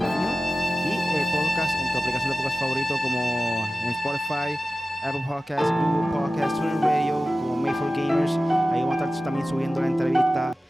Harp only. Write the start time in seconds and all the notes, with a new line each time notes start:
0.00 F1 F2 A3 F4 A4 E5
5.58 A1 A4 A5
6.02 G3
6.42 D4 G4 G5
6.82 C4 F#4 F#5
7.26 E4
7.67 D4 G4 G5
8.09 E2 E4 E5
8.50 G3 F#4 F#5
8.90 D4 G4 G5
9.34 C4
9.76 E4
10.15 D4 F#4 F#5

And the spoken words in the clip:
Latino. Y el podcast en tu aplicación de podcast favorito como en Spotify, Apple Podcasts, Google Podcasts, TuneIn Radio, como Made for Gamers. Ahí vamos a estar también subiendo la entrevista